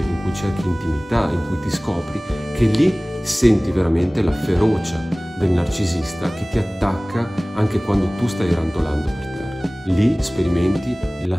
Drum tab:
CC |----------------|----------------|x---------------|----------------|
HH |x-x-x-x-x-x-x-x-|x-x-x-x-x-x-----|--x-x-x-x-x-x-x-|x-x-x-x-x-x-x-x-|
SD |----o-------oo--|----o-------oo-o|----o-------o---|----o-------o---|
BD |o-------o-------|o-o-----o-----o-|o-------o-----o-|o-------o-----o-|

CC |----------------|
HH |x-x-x-x-x-x-x-x-|
SD |----o----o-oo---|
BD |o-------o-----o-|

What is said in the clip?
in cui cerchi intimità, in cui ti scopri, che lì senti veramente la ferocia del narcisista che ti attacca anche quando tu stai rantolando per terra. Lì sperimenti la